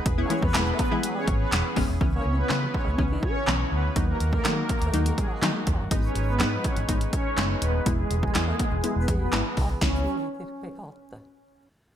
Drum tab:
HH |x-x-x-x-x-x-x-o-|----------------|x-x-x-xxxxx-x-x-|x-x-x-xxxxx-x-x-|
CP |----x-------x---|----x-------x---|----x-------x---|----x-------x---|
SD |----o-------o---|----o-------o---|----o-------o---|----o-------o---|
BD |o--o--o---o---o-|o-----o-o-o-----|o--o--o---o---o-|o-----o-o-o-----|

HH |x-x-x-x-x-x-x-o-|----------------|
CP |----x-------x---|----------------|
SD |----o-------o---|o---------------|
BD |o--o--o---o---o-|o---------------|